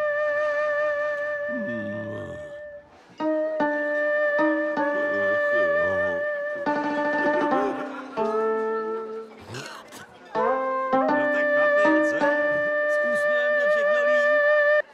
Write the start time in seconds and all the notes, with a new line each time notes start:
Already playing: D4 D5
3.20 D#4 D#5
3.52 D#5
3.60 D4 D5
4.38 D#4
4.77 D4 D5
6.66 D4 D5
6.75 D4
6.84 D4
6.90 D4
6.97 D4
7.04 D4
7.13 D4
7.18 D4
7.26 D4
7.33 D4
7.41 D4
7.51 C4
8.17 A3 G#4
8.36 A4
10.35 C4 C5
10.93 C4
11.02 D#5
11.08 D4 D5
11.85 D#4
12.21 D4 D5